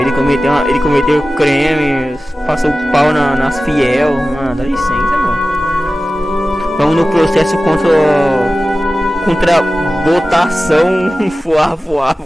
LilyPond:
<<
  \new Staff \with { instrumentName = "Flute" } { \time 6/8 \key b \minor \tempo 4. = 52 b''4. g''4 r8 | fis''2~ fis''8 r8 | cis'''4. b''4. | a''4. g''4 b''8 |
a''4 g''8 fis''4 r8 | }
  \new Staff \with { instrumentName = "Oboe" } { \time 6/8 \key b \minor b'4. b'4 r8 | b'4. cis''4 r8 | b'4. d''4. | cis''4. b'4.~ |
b'4. ais'4 r8 | }
  \new Staff \with { instrumentName = "Clarinet" } { \time 6/8 \key b \minor d'4. e'4 r8 | cis'4. cis'4 r8 | fis'2. | e'8 d'8 cis'2 |
d'4. ais8 b8 cis'8 | }
  \new Staff \with { instrumentName = "French horn" } { \clef bass \time 6/8 \key b \minor b4. cis'4 r8 | b4. ais8 b8 cis'8 | fis8 fis8 e8 fis8 g8 a8 | g2. |
fis4. fis4 r8 | }
  \new Staff \with { instrumentName = "Bassoon" } { \clef bass \time 6/8 \key b \minor g,4. e,4 r8 | fis,2~ fis,8 r8 | d,2. | e,2. |
fis,2~ fis,8 r8 | }
>>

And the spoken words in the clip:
Ele cometeu, uma, ele cometeu crimes, passou pau na, nas fiel. Mano, dá licença, meu. Vamos no processo contra contra botação voar voar.